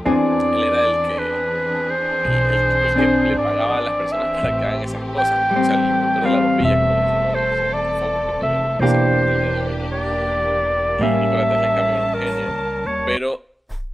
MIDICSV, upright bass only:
0, 0, Header, 1, 2, 480
1, 0, Start_track
1, 0, Tempo, 1090909
1, 24, Time_signature, 4, 2, 24, 8
1, 3384, Tempo, 1104972
1, 5764, End_track
2, 0, Start_track
2, 0, Title_t, "Upright bass"
2, 0, Program_c, 0, 32
2, 26, Note_on_c, 0, 40, 62
2, 972, Note_off_c, 0, 40, 0
2, 990, Note_on_c, 0, 35, 75
2, 1453, Note_off_c, 0, 35, 0
2, 1469, Note_on_c, 0, 32, 55
2, 1930, Note_off_c, 0, 32, 0
2, 1948, Note_on_c, 0, 33, 63
2, 2886, Note_off_c, 0, 33, 0
2, 2904, Note_on_c, 0, 28, 69
2, 3682, Note_off_c, 0, 28, 0
2, 3700, Note_on_c, 0, 29, 59
2, 3853, Note_off_c, 0, 29, 0
2, 3862, Note_on_c, 0, 28, 70
2, 4802, Note_off_c, 0, 28, 0
2, 4816, Note_on_c, 0, 33, 69
2, 5446, Note_off_c, 0, 33, 0
2, 5463, Note_on_c, 0, 37, 44
2, 5615, Note_off_c, 0, 37, 0
2, 5623, Note_on_c, 0, 39, 52
2, 5764, Note_off_c, 0, 39, 0
2, 5764, End_track
0, 0, End_of_file